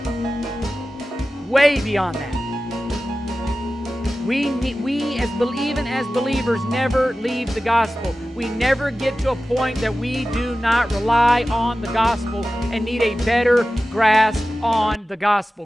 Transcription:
0.05 upright bass F#1, clean electric guitar D#3 A#3, upright piano A#4 D#5, kick, ride
0.24 upright piano D#5 G#5
0.43 clean electric guitar D#3 A#3, upright piano F#4 A#4 C5 D#5 G#5, snare, ride
0.62 upright bass G1, clean electric guitar D#3 C4, upright piano A#5, kick, snare, ride
1.00 clean electric guitar D#3 C4, upright piano A#4 D#5, muted upright bass stroke, snare, ride
1.11 upright piano F#4 A#4 D#5
1.19 upright bass F#1, clean electric guitar D#3 C#4, kick, snare, ride
1.57 clean electric guitar D#3 C#4, upright piano F#4 A#4 F5, snare, ride
1.76 upright bass G#1, clean electric guitar D#3 C4, kick, snare, ride
2.14 clean electric guitar D#3 C4, upright piano F#4 A#4 D#5, snare, ride
2.30 upright bass A#1, clean electric guitar A#2 F3, upright piano A5, kick, ride
2.35 upright piano A#5
2.52 upright piano G#5
2.71 clean electric guitar A#2 F3, upright piano F4 A#4 C#5 A#5, snare, ride
2.90 upright bass C2, clean electric guitar A#2 G3, upright piano A#5, kick, snare, ride
3.09 upright piano G#5
3.28 clean electric guitar A#2 G3, upright piano A#4 C#5 A#5, snare, ride
3.38 upright piano F4 A#4 C#5
3.44 upright bass C#2, clean electric guitar A#2 G#3, upright piano A5, kick, ride
3.48 upright piano A#5, snare
3.85 clean electric guitar A#2 G#3, upright piano F4 A#4 C#5, snare, ride
4.04 upright bass D#2, clean electric guitar A#2 G3, kick, snare, ride
4.43 clean electric guitar A#2 G3, upright piano F4 A#4 C#5, snare, ride
4.62 upright bass F2, clean electric guitar A#2 F3, kick, snare, ride
5.00 clean electric guitar A#2 F3, upright piano F4 A#4 C#5, snare, ride
5.19 upright bass F2, clean electric guitar A#2 G3, upright piano A#5, kick, snare, ride
5.40 upright piano C#6
5.57 clean electric guitar A#2 G3, upright piano A#4 C#5 G#5, snare, ride
5.67 upright piano F4 A#4 C#5
5.76 clean electric guitar A#2 G#3, upright bass A#2, upright piano A#5, kick, ride
5.95 upright piano C#6
6.14 clean electric guitar A#2 G#3, upright piano F4 A#4 C#5 G#5, snare, ride
6.32 upright bass G#2, clean electric guitar A#2 G3, upright piano A5 A#5, kick, snare, ride
6.54 upright piano C#6
6.71 clean electric guitar A#2 G3, upright piano F4 A#4 D#5 G#5, snare, ride
6.90 upright bass F#2, clean electric guitar F#2 C#3, upright piano F#5, kick, snare, ride
7.28 clean electric guitar F#2 C#3, upright piano G#4 A#4 E5, snare, ride
7.47 upright bass E2, clean electric guitar F#2 D#3, kick, snare, ride
7.84 clean electric guitar F#2 D#3, upright piano A#4 E5, snare, ride
7.96 upright piano G#4 A#4 D#5
8.04 upright bass C#2, clean electric guitar F#2 E3, kick, snare, ride
8.42 clean electric guitar F#2 E3, upright piano G#4 A#4 F#5, snare, ride
8.61 upright bass A#1, clean electric guitar F#2 D#3, kick, snare, ride
8.99 clean electric guitar F#2 D#3, upright piano G#4 A#4 C#5, snare, ride
9.19 upright bass A1, clean electric guitar F2 C3, kick, ride
9.57 clean electric guitar F2 C3, upright piano A4 C5 D#5, snare, ride
9.75 upright bass A#1, clean electric guitar F2 D3, kick, snare, ride
10.14 clean electric guitar F2 D3, upright piano C5 F5, snare, ride
10.25 upright piano A4 C5 D#5
10.30 upright bass C2, upright piano D6, kick, ride
10.34 clean electric guitar F2 D#3, upright piano D#6
10.72 clean electric guitar F2 D#3, upright piano A4 C5 F5 D#6, snare, ride
10.90 upright bass A1, clean electric guitar F2 D3, kick, snare, ride
11.12 upright piano D#6
11.28 clean electric guitar F2 D3, upright piano A4 C5 F5, snare, ride
11.47 upright bass A#1, clean electric guitar A#2 F3, upright piano D#6, kick, snare, ride
11.85 clean electric guitar A#2 F3, upright piano A#4 C#5 F5 D#6, snare, ride
12.05 upright bass C2, clean electric guitar A#2 G3, kick, snare, ride
12.27 upright piano D#6
12.43 clean electric guitar A#2 G3, upright piano C#5 D#5 F5 A#5, snare, ride
12.52 upright piano A#4 C#5 F5
12.62 upright bass C#2, clean electric guitar A#2 G#3, kick, snare, ride
12.99 clean electric guitar A#2 G#3, upright piano A#4 C#5 D#5, snare, ride
13.19 upright bass D#2, clean electric guitar A#2 G3, kick, snare, ride
13.57 clean electric guitar A#2 G3, upright piano A#4 C#5 F5, muted upright bass stroke, snare, ride
13.77 upright bass F2, clean electric guitar F2 C3, kick, snare, ride
14.11 clean electric guitar F2 C3, upright piano A4 C5 D#5 G#5, ride
14.16 upright piano A5, snare
14.34 upright bass E2, clean electric guitar F2 D3, kick, snare, ride
14.71 clean electric guitar F2 D3, upright piano C5 D#5, snare, ride
14.81 upright piano A4 C5 F5
14.91 upright bass D#2, clean electric guitar F2 D#3, kick

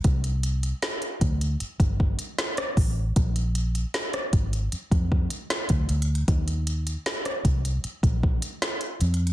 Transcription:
0.04 fingered electric bass C2, kick, closed hi-hat
0.24 closed hi-hat
0.43 closed hi-hat
0.63 closed hi-hat
0.82 snare, closed hi-hat
1.02 closed hi-hat
1.21 fingered electric bass D2, kick, closed hi-hat
1.41 closed hi-hat
1.60 muted fingered electric bass stroke, closed hi-hat
1.80 fingered electric bass G1, kick, closed hi-hat
2.00 kick
2.19 closed hi-hat
2.38 snare, closed hi-hat
2.57 cross-stick, closed hi-hat
2.77 fingered electric bass A1, kick, open hi-hat
3.16 fingered electric bass A#1, kick, closed hi-hat
3.36 closed hi-hat
3.55 closed hi-hat
3.75 closed hi-hat
3.94 snare, closed hi-hat
4.13 cross-stick, closed hi-hat
4.33 fingered electric bass G#1, kick, closed hi-hat
4.53 closed hi-hat
4.72 muted fingered electric bass stroke, closed hi-hat
4.91 fingered electric bass F2, kick, closed hi-hat
5.12 kick
5.30 closed hi-hat
5.50 snare, closed hi-hat
5.69 fingered electric bass D2, kick, closed hi-hat
5.89 fingered electric bass D2, closed hi-hat, open hi-hat
6.02 closed hi-hat
6.15 closed hi-hat
6.28 fingered electric bass D#2, kick, closed hi-hat
6.48 closed hi-hat
6.67 closed hi-hat
6.87 closed hi-hat
7.06 snare, closed hi-hat
7.25 cross-stick, closed hi-hat
7.45 fingered electric bass C2, kick, closed hi-hat
7.65 closed hi-hat
7.84 muted fingered electric bass stroke, closed hi-hat
8.03 fingered electric bass A#1, kick, closed hi-hat
8.23 kick
8.42 closed hi-hat
8.62 snare, closed hi-hat
8.81 closed hi-hat
9.01 fingered electric bass F2, closed hi-hat, open hi-hat
9.14 closed hi-hat
9.27 closed hi-hat

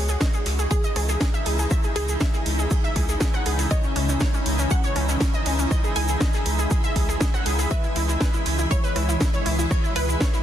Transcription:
Already playing: analog synth bass C#2, ambient pad C#3 E3 G#3 D#4 E4, synth pluck C#5
0.09 synth pluck G#4, snare, shaker
0.21 synth pluck D#5, kick, snare, ride, shaker
0.33 synth pluck G#4, shaker
0.46 analog synth bass C#2, snare, open hi-hat, ride
0.59 synth pluck G#4, shaker
0.71 synth pluck G#4, kick, ride, shaker
0.84 synth pluck D#5, shaker
0.96 analog synth bass C#2, synth pluck G#4, cross-stick, open hi-hat, ride
1.09 synth pluck G#4, snare, shaker
1.21 synth pluck G#4, kick, snare, ride, shaker
1.34 synth pluck E5, shaker
1.45 analog synth bass C#2, synth pluck G#4, open hi-hat
1.59 synth pluck G#4, shaker
1.71 synth pluck E5, kick, cross-stick, ride, shaker
1.84 synth pluck G#4, shaker
1.96 analog synth bass C#2, synth pluck G#4, open hi-hat, ride
2.09 synth pluck G#4, shaker
2.20 synth pluck E5, kick, snare, ride, shaker
2.34 synth pluck G#4, snare, shaker
2.46 analog synth bass C#2, open hi-hat, ride
2.59 synth pluck G#4, shaker
2.71 synth pluck G#4, kick, ride, shaker
2.84 synth pluck E5, ride, shaker
2.96 analog synth bass C#2, synth pluck G#4, kick, open hi-hat, ride
3.09 synth pluck G#4, snare, shaker
3.20 synth pluck G#4, kick, snare, ride, shaker
3.34 synth pluck F#5, cross-stick, shaker
3.46 analog synth bass C#2, synth pluck G#4, open hi-hat, ride
3.59 synth pluck G#4, snare, open hi-hat, shaker
3.70 synth pluck C#5 D#5, kick, cross-stick, ride, shaker
3.83 synth pluck C#4, shaker
3.96 analog synth bass C#2, synth pluck C#4, open hi-hat, ride
4.09 synth pluck C#4, snare, shaker
4.20 synth pluck C#5, kick, snare, ride, shaker
4.34 synth pluck C#4, shaker
4.46 analog synth bass C#2, open hi-hat, ride
4.58 synth pluck C#4, snare, shaker
4.71 synth pluck C#4 F#5, kick, ride, shaker
4.84 synth pluck C#5, shaker
4.96 analog synth bass C#2, synth pluck C#4, cross-stick, open hi-hat, ride
5.09 synth pluck C#4, snare, shaker
5.20 synth pluck C#4, kick, snare, ride, shaker
5.34 synth pluck D#5, shaker
5.46 analog synth bass C#2, synth pluck C#4, open hi-hat
5.59 synth pluck C#4, shaker
5.70 synth pluck D#5, kick, cross-stick, ride, shaker
5.84 synth pluck G#4, shaker
5.96 analog synth bass C#2, synth pluck G#4 G#5, open hi-hat, ride
6.08 synth pluck G#4, shaker
6.20 synth pluck D#5, kick, snare, ride, shaker
6.33 synth pluck G#4, snare, shaker
6.45 analog synth bass C#2, open hi-hat, ride
6.59 synth pluck G#4, shaker
6.71 synth pluck G#4, kick, ride, shaker
6.84 synth pluck E5, ride, shaker
6.96 analog synth bass C#2, synth pluck G#4, kick, open hi-hat, ride
7.08 synth pluck G#4, snare, shaker
7.20 synth pluck G#4, kick, snare, ride, shaker
7.34 synth pluck F#5, cross-stick, shaker
7.46 analog synth bass C#2, synth pluck G#4, open hi-hat, ride
7.59 synth pluck G#4, snare, open hi-hat, shaker
7.71 ambient pad B2 G#4, synth pluck B4 E5, kick, cross-stick, ride, shaker
7.84 synth pluck E4, shaker
7.96 analog synth bass C#2, synth pluck E4, open hi-hat, ride
8.08 synth pluck E4, snare, shaker
8.20 synth pluck B4, kick, snare, ride, shaker
8.34 synth pluck E4, shaker
8.45 analog synth bass C#2, snare, open hi-hat, ride
8.59 synth pluck E4, shaker
8.71 synth pluck E4 C#5, kick, ride, shaker
8.84 synth pluck B4, shaker
8.96 analog synth bass C#2, synth pluck E4, cross-stick, open hi-hat, ride
9.09 synth pluck E4, snare, shaker
9.21 synth pluck E4, kick, snare, ride, shaker
9.34 synth pluck C#5, shaker
9.46 analog synth bass C#2, synth pluck E4, open hi-hat
9.59 synth pluck E4, shaker
9.71 synth pluck C#5, kick, cross-stick, ride, shaker
9.84 synth pluck E4, shaker
9.96 analog synth bass C#2, synth pluck E4 B4, open hi-hat, ride
10.09 synth pluck E4, shaker
10.21 synth pluck C#5, kick, snare, ride, shaker
10.33 synth pluck E4, snare, shaker

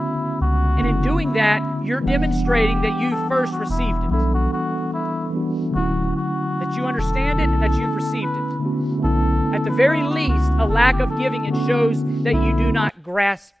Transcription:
Already playing: tine electric piano D3 A3 B3 C#4 F#4, muted trumpet E4
0.41 sub bass C#2, muted trumpet F#4
0.78 sub bass F#1, tine electric piano D3 A3 B3
0.83 tine electric piano C#4 E4
1.24 muted trumpet E4
2.01 tine electric piano E3 G3 B3
2.05 sub bass E1, tine electric piano D4 F#5
2.47 muted trumpet G4
3.12 muted trumpet A4
3.30 muted trumpet G4
3.53 muted trumpet F#4
3.69 sub bass E1, muted trumpet E4
4.07 sub bass B1, tine electric piano E3 G3 B3
4.11 tine electric piano D4 A4, muted trumpet E4
4.34 muted trumpet F#4
4.53 muted trumpet F#4
4.94 muted trumpet E4
5.30 tine electric piano E3 G3 B3
5.35 tine electric piano D4 F#4
5.71 tine electric piano D3 F#3 A3
5.75 sub bass D1, tine electric piano C#4 E4, muted trumpet F#4
6.17 muted trumpet F#4
6.98 sub bass E1, muted trumpet A4
7.36 sub bass B1, tine electric piano D3 A3 B3
7.41 tine electric piano C#4 E4
8.22 muted trumpet B4
8.59 tine electric piano D3 A3 B3
8.64 tine electric piano C#4 F#4
8.98 tine electric piano D3 A3 B3
9.03 sub bass B1, tine electric piano C#4 E4, muted trumpet A4
9.69 muted trumpet B4
9.87 muted trumpet E4
10.10 muted trumpet F#4
10.27 sub bass C#2, muted trumpet F#4
10.68 sub bass F#1, muted trumpet A4
10.93 muted trumpet G4
11.10 muted trumpet A4
11.47 tine electric piano D3 A3 B3
11.52 tine electric piano C#4 F#4, muted trumpet F#4
12.27 tine electric piano D3 A3 B3
12.32 sub bass B1, tine electric piano C#4 E4, muted trumpet E4
12.76 muted trumpet E4

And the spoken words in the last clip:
And in doing that, you're demonstrating that you first received it, that you understand it, and that you've received it. At the very least, a lack of giving it shows that you do not grasp